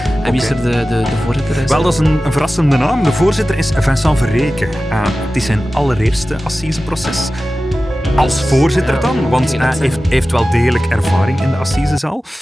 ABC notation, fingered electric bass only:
X:1
M:12/8
L:1/8
Q:3/8=60
K:F#dor
V:1 name="Fingered electric bass" clef=bass
A,,,3 G,,,3 A,,,3 G,,,3 | A,,,3 B,,,3 A,,,3 B,,,3 | C,,3 D,,3 E,,3 F,,3 |]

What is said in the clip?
En wie is er de, de, de voorzitter? is? Wel, dat is een, een verrassende naam. De voorzitter is Vincent Verreken. Eh, het is zijn allereerste assiseproces. Als voorzitter ja, dan, want ging hij heeft, wel degelijk ervaring in de assisezaal.